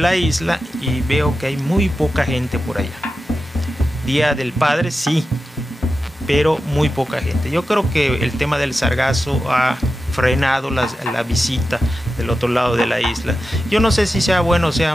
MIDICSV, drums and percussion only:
0, 0, Header, 1, 2, 480
1, 0, Start_track
1, 0, Tempo, 508044
1, 1673, Time_signature, 4, 2, 24, 8
1, 6939, Tempo, 495050
1, 14213, End_track
2, 0, Start_track
2, 0, Title_t, "Taiko and cinematic ensemble drums"
2, 99, Note_on_c, 9, 48, 49
2, 194, Note_off_c, 9, 48, 0
2, 216, Note_on_c, 9, 45, 90
2, 216, Note_on_c, 9, 48, 64
2, 224, Note_on_c, 9, 41, 65
2, 224, Note_on_c, 9, 47, 92
2, 310, Note_off_c, 9, 48, 0
2, 311, Note_off_c, 9, 45, 0
2, 319, Note_off_c, 9, 41, 0
2, 319, Note_off_c, 9, 47, 0
2, 463, Note_on_c, 9, 48, 52
2, 558, Note_off_c, 9, 48, 0
2, 579, Note_on_c, 9, 48, 50
2, 673, Note_off_c, 9, 48, 0
2, 701, Note_on_c, 9, 48, 63
2, 795, Note_off_c, 9, 48, 0
2, 824, Note_on_c, 9, 45, 99
2, 824, Note_on_c, 9, 47, 88
2, 919, Note_off_c, 9, 45, 0
2, 919, Note_off_c, 9, 47, 0
2, 945, Note_on_c, 9, 41, 66
2, 946, Note_on_c, 9, 48, 51
2, 1039, Note_off_c, 9, 41, 0
2, 1040, Note_off_c, 9, 48, 0
2, 1063, Note_on_c, 9, 47, 95
2, 1065, Note_on_c, 9, 48, 47
2, 1067, Note_on_c, 9, 45, 94
2, 1158, Note_off_c, 9, 47, 0
2, 1160, Note_off_c, 9, 48, 0
2, 1162, Note_off_c, 9, 45, 0
2, 1188, Note_on_c, 9, 45, 95
2, 1189, Note_on_c, 9, 47, 96
2, 1191, Note_on_c, 9, 48, 75
2, 1282, Note_off_c, 9, 45, 0
2, 1284, Note_off_c, 9, 47, 0
2, 1285, Note_off_c, 9, 48, 0
2, 1436, Note_on_c, 9, 48, 51
2, 1530, Note_off_c, 9, 48, 0
2, 1561, Note_on_c, 9, 48, 54
2, 1656, Note_off_c, 9, 48, 0
2, 1671, Note_on_c, 9, 48, 72
2, 1672, Note_on_c, 9, 41, 98
2, 1674, Note_on_c, 9, 45, 65
2, 1765, Note_off_c, 9, 48, 0
2, 1766, Note_off_c, 9, 41, 0
2, 1769, Note_off_c, 9, 45, 0
2, 1794, Note_on_c, 9, 45, 67
2, 1888, Note_off_c, 9, 45, 0
2, 1905, Note_on_c, 9, 48, 56
2, 1917, Note_on_c, 9, 45, 64
2, 2000, Note_off_c, 9, 48, 0
2, 2012, Note_off_c, 9, 45, 0
2, 2025, Note_on_c, 9, 48, 54
2, 2030, Note_on_c, 9, 45, 67
2, 2120, Note_off_c, 9, 48, 0
2, 2124, Note_off_c, 9, 45, 0
2, 2150, Note_on_c, 9, 45, 93
2, 2152, Note_on_c, 9, 48, 73
2, 2245, Note_off_c, 9, 45, 0
2, 2246, Note_off_c, 9, 48, 0
2, 2389, Note_on_c, 9, 45, 96
2, 2393, Note_on_c, 9, 48, 57
2, 2483, Note_off_c, 9, 45, 0
2, 2488, Note_off_c, 9, 48, 0
2, 2510, Note_on_c, 9, 48, 55
2, 2605, Note_off_c, 9, 48, 0
2, 2627, Note_on_c, 9, 45, 97
2, 2635, Note_on_c, 9, 48, 70
2, 2721, Note_off_c, 9, 45, 0
2, 2730, Note_off_c, 9, 48, 0
2, 2870, Note_on_c, 9, 37, 66
2, 2880, Note_on_c, 9, 48, 55
2, 2965, Note_off_c, 9, 37, 0
2, 2974, Note_off_c, 9, 48, 0
2, 2997, Note_on_c, 9, 48, 49
2, 3091, Note_off_c, 9, 48, 0
2, 3111, Note_on_c, 9, 45, 95
2, 3117, Note_on_c, 9, 48, 72
2, 3206, Note_off_c, 9, 45, 0
2, 3212, Note_off_c, 9, 48, 0
2, 3353, Note_on_c, 9, 45, 93
2, 3359, Note_on_c, 9, 48, 50
2, 3448, Note_off_c, 9, 45, 0
2, 3453, Note_off_c, 9, 48, 0
2, 3475, Note_on_c, 9, 48, 53
2, 3570, Note_off_c, 9, 48, 0
2, 3589, Note_on_c, 9, 48, 68
2, 3594, Note_on_c, 9, 41, 105
2, 3601, Note_on_c, 9, 47, 72
2, 3683, Note_off_c, 9, 48, 0
2, 3688, Note_off_c, 9, 41, 0
2, 3696, Note_off_c, 9, 47, 0
2, 3714, Note_on_c, 9, 47, 66
2, 3809, Note_off_c, 9, 47, 0
2, 3829, Note_on_c, 9, 48, 52
2, 3832, Note_on_c, 9, 47, 63
2, 3923, Note_off_c, 9, 48, 0
2, 3926, Note_off_c, 9, 47, 0
2, 3953, Note_on_c, 9, 47, 65
2, 3954, Note_on_c, 9, 48, 51
2, 4047, Note_off_c, 9, 47, 0
2, 4048, Note_off_c, 9, 48, 0
2, 4068, Note_on_c, 9, 48, 66
2, 4074, Note_on_c, 9, 47, 93
2, 4163, Note_off_c, 9, 48, 0
2, 4168, Note_off_c, 9, 47, 0
2, 4310, Note_on_c, 9, 47, 89
2, 4312, Note_on_c, 9, 48, 53
2, 4405, Note_off_c, 9, 47, 0
2, 4406, Note_off_c, 9, 48, 0
2, 4429, Note_on_c, 9, 48, 53
2, 4523, Note_off_c, 9, 48, 0
2, 4548, Note_on_c, 9, 47, 91
2, 4550, Note_on_c, 9, 48, 61
2, 4643, Note_off_c, 9, 47, 0
2, 4644, Note_off_c, 9, 48, 0
2, 4788, Note_on_c, 9, 37, 68
2, 4792, Note_on_c, 9, 48, 50
2, 4882, Note_off_c, 9, 37, 0
2, 4887, Note_off_c, 9, 48, 0
2, 4910, Note_on_c, 9, 48, 46
2, 5005, Note_off_c, 9, 48, 0
2, 5020, Note_on_c, 9, 47, 95
2, 5031, Note_on_c, 9, 48, 66
2, 5115, Note_off_c, 9, 47, 0
2, 5126, Note_off_c, 9, 48, 0
2, 5264, Note_on_c, 9, 47, 94
2, 5272, Note_on_c, 9, 48, 47
2, 5358, Note_off_c, 9, 47, 0
2, 5367, Note_off_c, 9, 48, 0
2, 5390, Note_on_c, 9, 48, 49
2, 5484, Note_off_c, 9, 48, 0
2, 5505, Note_on_c, 9, 41, 107
2, 5508, Note_on_c, 9, 45, 91
2, 5513, Note_on_c, 9, 48, 64
2, 5599, Note_off_c, 9, 41, 0
2, 5603, Note_off_c, 9, 45, 0
2, 5607, Note_off_c, 9, 48, 0
2, 5864, Note_on_c, 9, 48, 46
2, 5874, Note_on_c, 9, 45, 65
2, 5958, Note_off_c, 9, 48, 0
2, 5968, Note_off_c, 9, 45, 0
2, 5984, Note_on_c, 9, 48, 58
2, 5989, Note_on_c, 9, 45, 94
2, 6078, Note_off_c, 9, 48, 0
2, 6083, Note_off_c, 9, 45, 0
2, 6222, Note_on_c, 9, 48, 47
2, 6317, Note_off_c, 9, 48, 0
2, 6352, Note_on_c, 9, 45, 65
2, 6446, Note_off_c, 9, 45, 0
2, 6452, Note_on_c, 9, 48, 57
2, 6463, Note_on_c, 9, 45, 94
2, 6547, Note_off_c, 9, 48, 0
2, 6558, Note_off_c, 9, 45, 0
2, 6694, Note_on_c, 9, 48, 43
2, 6788, Note_off_c, 9, 48, 0
2, 6816, Note_on_c, 9, 48, 42
2, 6823, Note_on_c, 9, 45, 71
2, 6910, Note_off_c, 9, 48, 0
2, 6917, Note_off_c, 9, 45, 0
2, 6935, Note_on_c, 9, 48, 62
2, 6937, Note_on_c, 9, 45, 94
2, 7032, Note_off_c, 9, 48, 0
2, 7034, Note_off_c, 9, 45, 0
2, 7175, Note_on_c, 9, 48, 46
2, 7272, Note_off_c, 9, 48, 0
2, 7291, Note_on_c, 9, 48, 45
2, 7388, Note_off_c, 9, 48, 0
2, 7412, Note_on_c, 9, 48, 57
2, 7416, Note_on_c, 9, 41, 89
2, 7420, Note_on_c, 9, 47, 98
2, 7424, Note_on_c, 9, 45, 91
2, 7509, Note_off_c, 9, 48, 0
2, 7513, Note_off_c, 9, 41, 0
2, 7517, Note_off_c, 9, 47, 0
2, 7521, Note_off_c, 9, 45, 0
2, 7661, Note_on_c, 9, 47, 91
2, 7663, Note_on_c, 9, 45, 88
2, 7663, Note_on_c, 9, 48, 47
2, 7758, Note_off_c, 9, 47, 0
2, 7760, Note_off_c, 9, 45, 0
2, 7760, Note_off_c, 9, 48, 0
2, 7782, Note_on_c, 9, 48, 43
2, 7783, Note_on_c, 9, 47, 96
2, 7784, Note_on_c, 9, 45, 87
2, 7879, Note_off_c, 9, 48, 0
2, 7880, Note_off_c, 9, 47, 0
2, 7881, Note_off_c, 9, 45, 0
2, 7902, Note_on_c, 9, 48, 64
2, 7903, Note_on_c, 9, 41, 64
2, 7999, Note_off_c, 9, 48, 0
2, 8000, Note_off_c, 9, 41, 0
2, 8265, Note_on_c, 9, 48, 47
2, 8362, Note_off_c, 9, 48, 0
2, 8384, Note_on_c, 9, 45, 91
2, 8390, Note_on_c, 9, 48, 61
2, 8391, Note_on_c, 9, 47, 91
2, 8481, Note_off_c, 9, 45, 0
2, 8487, Note_off_c, 9, 48, 0
2, 8488, Note_off_c, 9, 47, 0
2, 8624, Note_on_c, 9, 41, 71
2, 8627, Note_on_c, 9, 48, 47
2, 8633, Note_on_c, 9, 45, 89
2, 8634, Note_on_c, 9, 47, 90
2, 8721, Note_off_c, 9, 41, 0
2, 8724, Note_off_c, 9, 48, 0
2, 8730, Note_off_c, 9, 45, 0
2, 8731, Note_off_c, 9, 47, 0
2, 8868, Note_on_c, 9, 48, 63
2, 8871, Note_on_c, 9, 45, 90
2, 8877, Note_on_c, 9, 47, 94
2, 8965, Note_off_c, 9, 48, 0
2, 8968, Note_off_c, 9, 45, 0
2, 8974, Note_off_c, 9, 47, 0
2, 9105, Note_on_c, 9, 48, 49
2, 9202, Note_off_c, 9, 48, 0
2, 9224, Note_on_c, 9, 48, 51
2, 9321, Note_off_c, 9, 48, 0
2, 9344, Note_on_c, 9, 41, 90
2, 9346, Note_on_c, 9, 48, 58
2, 9347, Note_on_c, 9, 45, 85
2, 9351, Note_on_c, 9, 47, 88
2, 9441, Note_off_c, 9, 41, 0
2, 9443, Note_off_c, 9, 48, 0
2, 9444, Note_off_c, 9, 45, 0
2, 9448, Note_off_c, 9, 47, 0
2, 9591, Note_on_c, 9, 45, 57
2, 9592, Note_on_c, 9, 47, 54
2, 9688, Note_off_c, 9, 45, 0
2, 9689, Note_off_c, 9, 47, 0
2, 9709, Note_on_c, 9, 48, 44
2, 9713, Note_on_c, 9, 47, 57
2, 9719, Note_on_c, 9, 45, 59
2, 9806, Note_off_c, 9, 48, 0
2, 9810, Note_off_c, 9, 47, 0
2, 9816, Note_off_c, 9, 45, 0
2, 9823, Note_on_c, 9, 48, 59
2, 9829, Note_on_c, 9, 45, 83
2, 9829, Note_on_c, 9, 47, 78
2, 9920, Note_off_c, 9, 48, 0
2, 9926, Note_off_c, 9, 45, 0
2, 9926, Note_off_c, 9, 47, 0
2, 10194, Note_on_c, 9, 48, 44
2, 10196, Note_on_c, 9, 45, 60
2, 10196, Note_on_c, 9, 47, 59
2, 10291, Note_off_c, 9, 48, 0
2, 10293, Note_off_c, 9, 45, 0
2, 10293, Note_off_c, 9, 47, 0
2, 10313, Note_on_c, 9, 37, 61
2, 10315, Note_on_c, 9, 48, 55
2, 10317, Note_off_c, 9, 37, 0
2, 10317, Note_on_c, 9, 37, 60
2, 10412, Note_off_c, 9, 48, 0
2, 10414, Note_off_c, 9, 37, 0
2, 10549, Note_on_c, 9, 37, 62
2, 10560, Note_off_c, 9, 37, 0
2, 10560, Note_on_c, 9, 37, 60
2, 10657, Note_off_c, 9, 37, 0
2, 10680, Note_on_c, 9, 48, 41
2, 10777, Note_off_c, 9, 48, 0
2, 10785, Note_on_c, 9, 45, 87
2, 10798, Note_on_c, 9, 48, 57
2, 10803, Note_on_c, 9, 47, 81
2, 10882, Note_off_c, 9, 45, 0
2, 10895, Note_off_c, 9, 48, 0
2, 10900, Note_off_c, 9, 47, 0
2, 10913, Note_on_c, 9, 48, 38
2, 11010, Note_off_c, 9, 48, 0
2, 11033, Note_on_c, 9, 45, 81
2, 11044, Note_on_c, 9, 47, 88
2, 11130, Note_off_c, 9, 45, 0
2, 11141, Note_off_c, 9, 47, 0
2, 11154, Note_on_c, 9, 48, 42
2, 11251, Note_off_c, 9, 48, 0
2, 11271, Note_on_c, 9, 48, 56
2, 11272, Note_on_c, 9, 41, 79
2, 11272, Note_on_c, 9, 45, 79
2, 11280, Note_on_c, 9, 47, 86
2, 11368, Note_off_c, 9, 48, 0
2, 11369, Note_off_c, 9, 41, 0
2, 11369, Note_off_c, 9, 45, 0
2, 11377, Note_off_c, 9, 47, 0
2, 11507, Note_on_c, 9, 41, 57
2, 11515, Note_on_c, 9, 45, 59
2, 11517, Note_on_c, 9, 47, 61
2, 11604, Note_off_c, 9, 41, 0
2, 11612, Note_off_c, 9, 45, 0
2, 11614, Note_off_c, 9, 47, 0
2, 11625, Note_on_c, 9, 45, 58
2, 11631, Note_on_c, 9, 48, 43
2, 11635, Note_on_c, 9, 47, 60
2, 11722, Note_off_c, 9, 45, 0
2, 11728, Note_off_c, 9, 48, 0
2, 11732, Note_off_c, 9, 47, 0
2, 11739, Note_on_c, 9, 45, 86
2, 11746, Note_on_c, 9, 48, 58
2, 11754, Note_on_c, 9, 47, 82
2, 11836, Note_off_c, 9, 45, 0
2, 11843, Note_off_c, 9, 48, 0
2, 11851, Note_off_c, 9, 47, 0
2, 12095, Note_on_c, 9, 45, 60
2, 12115, Note_on_c, 9, 48, 44
2, 12120, Note_on_c, 9, 47, 58
2, 12192, Note_off_c, 9, 45, 0
2, 12212, Note_off_c, 9, 48, 0
2, 12217, Note_off_c, 9, 47, 0
2, 12219, Note_on_c, 9, 37, 60
2, 12228, Note_on_c, 9, 48, 52
2, 12236, Note_off_c, 9, 37, 0
2, 12236, Note_on_c, 9, 37, 62
2, 12325, Note_off_c, 9, 48, 0
2, 12333, Note_off_c, 9, 37, 0
2, 12463, Note_on_c, 9, 37, 64
2, 12466, Note_on_c, 9, 41, 65
2, 12478, Note_off_c, 9, 37, 0
2, 12478, Note_on_c, 9, 37, 63
2, 12563, Note_off_c, 9, 41, 0
2, 12575, Note_off_c, 9, 37, 0
2, 12588, Note_on_c, 9, 48, 42
2, 12685, Note_off_c, 9, 48, 0
2, 12697, Note_on_c, 9, 45, 87
2, 12708, Note_on_c, 9, 47, 82
2, 12708, Note_on_c, 9, 48, 57
2, 12794, Note_off_c, 9, 45, 0
2, 12805, Note_off_c, 9, 47, 0
2, 12805, Note_off_c, 9, 48, 0
2, 12823, Note_on_c, 9, 48, 40
2, 12920, Note_off_c, 9, 48, 0
2, 12937, Note_on_c, 9, 45, 83
2, 12943, Note_on_c, 9, 47, 90
2, 13034, Note_off_c, 9, 45, 0
2, 13040, Note_off_c, 9, 47, 0
2, 13061, Note_on_c, 9, 48, 45
2, 13158, Note_off_c, 9, 48, 0
2, 13182, Note_on_c, 9, 41, 101
2, 13182, Note_on_c, 9, 48, 57
2, 13279, Note_off_c, 9, 41, 0
2, 13279, Note_off_c, 9, 48, 0
2, 13294, Note_on_c, 9, 45, 85
2, 13297, Note_on_c, 9, 47, 89
2, 13391, Note_off_c, 9, 45, 0
2, 13394, Note_off_c, 9, 47, 0
2, 13534, Note_on_c, 9, 45, 87
2, 13538, Note_on_c, 9, 47, 87
2, 13541, Note_on_c, 9, 48, 43
2, 13631, Note_off_c, 9, 45, 0
2, 13635, Note_off_c, 9, 47, 0
2, 13638, Note_off_c, 9, 48, 0
2, 13652, Note_on_c, 9, 45, 65
2, 13654, Note_on_c, 9, 47, 61
2, 13656, Note_on_c, 9, 48, 61
2, 13749, Note_off_c, 9, 45, 0
2, 13751, Note_off_c, 9, 47, 0
2, 13753, Note_off_c, 9, 48, 0
2, 13767, Note_on_c, 9, 47, 63
2, 13769, Note_on_c, 9, 45, 62
2, 13864, Note_off_c, 9, 47, 0
2, 13866, Note_off_c, 9, 45, 0
2, 13885, Note_on_c, 9, 47, 84
2, 13893, Note_on_c, 9, 45, 91
2, 13982, Note_off_c, 9, 47, 0
2, 13990, Note_off_c, 9, 45, 0
2, 14009, Note_on_c, 9, 48, 47
2, 14106, Note_off_c, 9, 48, 0
2, 14123, Note_on_c, 9, 47, 64
2, 14130, Note_on_c, 9, 48, 61
2, 14133, Note_on_c, 9, 45, 65
2, 14213, Note_off_c, 9, 45, 0
2, 14213, Note_off_c, 9, 47, 0
2, 14213, Note_off_c, 9, 48, 0
2, 14213, End_track
0, 0, End_of_file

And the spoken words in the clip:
la isla y veo que hay muy poca gente por allá. Día del Padre, sí, pero muy poca gente. Yo creo que el tema del sargazo ha frenado la, la visita del otro lado de la isla. Yo no sé si sea bueno o sea